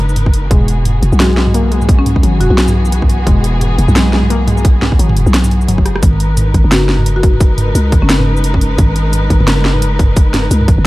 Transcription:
Already playing: 808-style bass F#1, string section G#3 D#4 A#4 B4
0.09 shaker
0.16 closed hi-hat, mid tom
0.26 kick
0.34 closed hi-hat
0.51 808-style bass E1, string section E3 B3 F#4 G#4, synth pluck G#3, kick, closed hi-hat
0.61 mid tom
0.68 closed hi-hat
0.85 closed hi-hat, mid tom
1.02 808-style bass E1, closed hi-hat
1.12 808-style bass B1, shaker
1.20 synth pluck G#3, marimba F#4, snare, closed hi-hat, mid tom
1.37 synth pluck G#3, snare
1.47 mid tom
1.54 synth pluck A#3, closed hi-hat
1.72 synth pluck G#3, closed hi-hat
1.82 mid tom, shaker
1.89 kick, closed hi-hat
1.99 marimba C#4
2.06 closed hi-hat, mid tom
2.16 kick
2.23 808-style bass G#1, synth pluck F#3, closed hi-hat
2.40 808-style bass E1, marimba F#4, closed hi-hat, mid tom
2.50 808-style bass B1, marimba F#4
2.58 snare, closed hi-hat
2.68 mid tom, shaker
2.85 shaker
2.92 closed hi-hat
3.02 kick, mid tom
3.10 closed hi-hat
3.27 808-style bass E1, synth pluck G#3, kick, closed hi-hat, mid tom
3.44 closed hi-hat
3.61 closed hi-hat, mid tom
3.78 808-style bass E1, closed hi-hat
3.88 808-style bass B1, mid tom, shaker
3.96 synth pluck G#3, snare, closed hi-hat
4.13 synth pluck G#3, snare
4.23 mid tom
4.30 synth pluck A#3, closed hi-hat
4.48 synth pluck G#3, closed hi-hat, mid tom
4.58 shaker
4.65 kick, closed hi-hat
4.82 snare, mid tom
4.92 kick
4.99 808-style bass G#1, synth pluck F#3, closed hi-hat
5.09 mid tom
5.16 808-style bass E1, closed hi-hat
5.26 808-style bass B1, shaker
5.34 snare, closed hi-hat
5.44 mid tom, shaker
5.51 closed hi-hat
5.61 shaker
5.68 808-style bass F#1, synth pluck F#3, closed hi-hat, mid tom
5.78 kick
5.86 cross-stick, closed hi-hat
5.96 cross-stick
6.03 808-style bass G#1, string section G#3 D#4 A#4 B4, kick, closed hi-hat, shaker
6.13 mid tom
6.20 closed hi-hat
6.37 closed hi-hat, mid tom, shaker
6.54 808-style bass G#1, kick, closed hi-hat
6.64 808-style bass F#1
6.72 marimba F#4, snare, closed hi-hat, mid tom
6.89 snare
6.99 mid tom
7.06 closed hi-hat
7.16 marimba F#4
7.23 kick, closed hi-hat
7.33 mid tom
7.40 kick, closed hi-hat, shaker
7.58 closed hi-hat, mid tom
7.75 808-style bass C#2, closed hi-hat, shaker
7.92 808-style bass G#1, kick, closed hi-hat, mid tom
8.02 808-style bass F#1, marimba C#4
8.09 snare, closed hi-hat, shaker
8.20 mid tom
8.37 shaker
8.44 closed hi-hat
8.54 kick, mid tom
8.61 closed hi-hat
8.78 808-style bass G#1, kick, closed hi-hat, mid tom, shaker
8.96 closed hi-hat
9.13 closed hi-hat, mid tom, shaker
9.30 808-style bass G#1, kick, closed hi-hat
9.40 808-style bass F#1, mid tom
9.47 snare, closed hi-hat
9.65 snare
9.75 mid tom
9.82 closed hi-hat
9.99 kick, closed hi-hat, mid tom
10.16 kick, closed hi-hat, shaker
10.34 snare, closed hi-hat, mid tom
10.51 808-style bass C#2, closed hi-hat, shaker
10.61 mid tom
10.68 808-style bass G#1, kick, closed hi-hat
10.78 808-style bass F#1

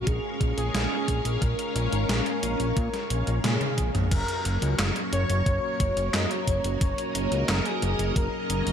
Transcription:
Already playing: string machine G#3 C#4 A#4 C#5 F5
0.07 analog synth bass A#1, soft synth lead G#4, kick, closed hi-hat
0.41 analog synth bass A#1, kick, closed hi-hat
0.57 analog synth bass A#1, soft synth lead G#4, closed hi-hat
0.74 analog synth bass A#1, snare, closed hi-hat
1.08 analog synth bass A#1, kick, closed hi-hat
1.25 analog synth bass A#1, closed hi-hat
1.42 analog synth bass A#1, soft synth lead A#4, kick, closed hi-hat
1.59 closed hi-hat
1.75 analog synth bass A#1, closed hi-hat
1.92 analog synth bass G#1, closed hi-hat
2.09 analog synth bass A#1, snare, closed hi-hat
2.26 closed hi-hat
2.43 analog synth bass A#1, closed hi-hat
2.60 analog synth bass A#1, closed hi-hat
2.77 analog synth bass A#2, kick, closed hi-hat
2.94 snare, closed hi-hat
3.10 analog synth bass A#1, closed hi-hat
3.27 analog synth bass A#1, closed hi-hat
3.44 analog synth bass A#2, soft synth lead G#4, snare, closed hi-hat, high tom
3.61 soft synth lead G#4, closed hi-hat, high tom
3.78 analog synth bass A#1, kick, closed hi-hat
3.95 analog synth bass A#1, closed hi-hat, mid tom
4.11 analog synth bass F#1, string machine F#3 A#3 C#4 A#4 C#5, soft synth lead A#4, kick, closed hi-hat, crash
4.28 closed hi-hat
4.45 analog synth bass F#1, closed hi-hat
4.62 analog synth bass C#2, closed hi-hat
4.79 analog synth bass F#1, snare, clap, closed hi-hat
4.96 closed hi-hat
5.13 analog synth bass F#1, soft synth lead C#5, closed hi-hat
5.30 analog synth bass F#1, closed hi-hat
5.46 analog synth bass F#1, kick, closed hi-hat
5.80 analog synth bass F#1, kick, closed hi-hat
5.97 analog synth bass F#1, closed hi-hat
6.14 analog synth bass F#2, soft synth lead D#5, snare, clap, closed hi-hat
6.31 soft synth lead C#5, closed hi-hat
6.47 analog synth bass F#1, kick, closed hi-hat
6.64 analog synth bass F#1, closed hi-hat
6.81 analog synth bass F#1, soft synth lead C#5, string machine D#5, kick, closed hi-hat
6.98 closed hi-hat
7.15 analog synth bass F#1, closed hi-hat
7.32 analog synth bass C#2, closed hi-hat
7.48 analog synth bass F#1, soft synth lead A#4, snare, clap, closed hi-hat
7.65 soft synth lead G#4, closed hi-hat
7.82 analog synth bass F#1, closed hi-hat
7.99 analog synth bass F#1, closed hi-hat
8.16 analog synth bass F#1, soft synth lead A#4, kick, closed hi-hat
8.50 analog synth bass F#1, closed hi-hat
8.67 analog synth bass F#1, closed hi-hat

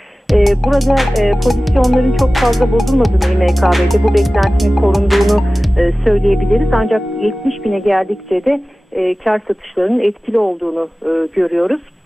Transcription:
0.29 sub bass D#1, analog synth pad D#4 F#4 A#4 F#5, kick
0.46 closed hi-hat, low woodblock
0.64 low woodblock
0.73 open hi-hat
0.81 closed hi-hat
0.90 low woodblock
0.98 clap
1.08 low woodblock
1.16 closed hi-hat
1.33 low woodblock
1.42 open hi-hat
1.50 kick, closed hi-hat, low woodblock
1.67 sub bass D#1, kick
1.76 low woodblock
1.84 closed hi-hat
1.93 low woodblock
2.19 kick, closed hi-hat, low woodblock
2.36 clap, low woodblock
2.45 open hi-hat
2.53 sub bass F#1, closed hi-hat
2.62 low woodblock
2.70 sub bass D#1
2.80 closed hi-hat, low woodblock
2.87 closed hi-hat
3.04 sub bass C#2, analog synth pad C#4 F4 G#4 F5, kick, low woodblock
3.22 clap, closed hi-hat, low woodblock
3.48 open hi-hat, low woodblock
3.56 closed hi-hat
3.65 low woodblock
3.73 clap
3.91 sub bass C#2, closed hi-hat, low woodblock
4.08 low woodblock
4.17 open hi-hat
4.25 kick, closed hi-hat
4.35 low woodblock
4.43 sub bass C#2, kick, low woodblock
4.60 closed hi-hat
4.77 low woodblock
4.95 kick, closed hi-hat, low woodblock
5.12 sub bass B1, clap
5.21 open hi-hat, low woodblock
5.29 closed hi-hat
5.38 low woodblock
5.55 closed hi-hat
5.64 sub bass D#1, analog synth pad D#4 F#4 A#4 F#5, kick

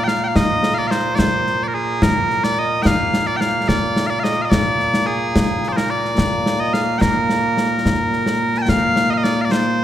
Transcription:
Already playing: bagpipes A#2 A#3
0.04 bagpipes F5 G5, snare
0.24 bagpipes F5 G5
0.36 bagpipes D#5, concert bass drum, snare
0.63 snare
0.74 bagpipes D5 F5
0.87 bagpipes C5 F5, snare
1.15 bagpipes C5 D5, concert bass drum, snare
1.47 snare
1.63 bagpipes D5
1.68 bagpipes A#4
1.74 bagpipes G#4
2.02 bagpipes A#4, concert bass drum, snare
2.30 snare
2.44 bagpipes D5, snare
2.59 bagpipes D#5
2.82 bagpipes F5 G5, concert bass drum, snare
3.14 snare
3.27 bagpipes D5
3.37 bagpipes G5
3.41 bagpipes F5, snare
3.68 bagpipes D5, concert bass drum, snare
3.96 snare
4.07 bagpipes D5 F5
4.20 bagpipes D#5 F5
4.24 snare
4.42 bagpipes D#5 F5
4.50 bagpipes D5, concert bass drum, snare
4.80 snare
4.94 snare
5.06 bagpipes G#4
5.36 concert bass drum, snare
5.64 snare
5.68 bagpipes C5 D5
5.76 bagpipes A#4, snare
5.90 bagpipes D5
6.05 snare
6.18 concert bass drum, snare
6.46 snare
6.60 bagpipes D#5
6.73 bagpipes F5, snare
6.98 bagpipes A#4 G5, concert bass drum, snare
7.30 snare
7.57 snare
7.85 concert bass drum, snare
8.13 snare
8.26 snare
8.54 bagpipes A5, snare
8.62 bagpipes G5
8.68 bagpipes F5, concert bass drum, snare
8.96 snare
9.10 bagpipes D#5 F5
9.18 bagpipes D#5
9.24 bagpipes D5, snare
9.41 bagpipes D5 F5
9.51 bagpipes C5, snare

